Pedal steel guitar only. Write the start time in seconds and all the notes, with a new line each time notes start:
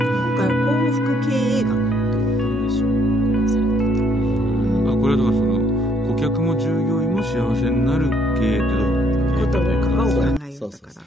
Already playing: A4
0.01 B4
0.50 B4
0.97 C#5
1.92 D#5
2.39 C#5
3.34 B4
3.80 A4
7.18 B4
8.12 D#5
8.60 C#5
9.55 B4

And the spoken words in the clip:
今回は幸福経営学っていうお話をこれされてて。へー。あこれはだからその顧客も従業員も幸せになる経営ってどういう経営かということですね。ことを考えよそううそだから。